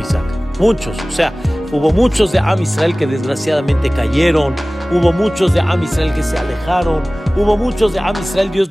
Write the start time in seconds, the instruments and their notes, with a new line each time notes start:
Already playing: tenor saxophone C#4, analog synth pad D#4 D#5 C#6
0.09 fm bass D#1, analog polysynth D#3 G3 B3 C#4 F#4, kick, closed hi-hat
0.33 closed hi-hat
0.54 closed hi-hat
0.78 analog polysynth D#3 G3 B3 C#4 F#4, closed hi-hat
0.99 clap, closed hi-hat
1.23 clap, closed hi-hat
1.44 analog polysynth D#3 F#3 G#3 C4 A#4, kick, closed hi-hat
1.68 closed hi-hat
1.89 fm bass G#1, analog synth pad G#4 F#5 C6, kick, closed hi-hat
2.12 analog polysynth D#3 F#3 G#3 C4 F#4, clap, closed hi-hat
2.34 fm bass G#2, kick, closed hi-hat
2.57 closed hi-hat
2.79 clap, closed hi-hat
3.02 analog polysynth D#3 F#3 G#3 C4 F#4, closed hi-hat
3.23 closed hi-hat
3.47 closed hi-hat
3.68 fm bass C#2, analog polysynth G#3 C#4 D#4 F4 C5, analog synth pad C#4 F5, tenor saxophone C#4, kick, closed hi-hat
3.92 closed hi-hat
4.13 closed hi-hat
4.36 analog polysynth G#3 C#4 D#4 F4 C5, closed hi-hat
4.58 tenor saxophone C#4, clap, closed hi-hat
4.81 clap
5.02 analog polysynth F#3 A#3 C#4 F4 C#5, kick, closed hi-hat
5.26 closed hi-hat
5.47 fm bass F#2, tenor saxophone F4, analog synth pad G#4 A#5, kick, closed hi-hat
5.70 analog polysynth F#3 A#3 C#4 F4 G#4
5.92 fm bass A#1, tenor saxophone D#4, kick, closed hi-hat
6.15 closed hi-hat
6.37 clap, closed hi-hat
6.60 analog polysynth D#3 G3 B3 C#4 F#4, closed hi-hat
6.82 fm bass D#1, tenor saxophone C#4, analog synth pad F#4 D#5 C#6, closed hi-hat
7.05 closed hi-hat
7.26 fm bass D#1, analog polysynth D#3 G3 B3 C#4 F#4, kick, closed hi-hat
7.50 closed hi-hat
7.71 closed hi-hat
7.94 analog polysynth D#3 G3 B3 C#4 F#4, closed hi-hat
8.16 clap, closed hi-hat
8.39 clap, closed hi-hat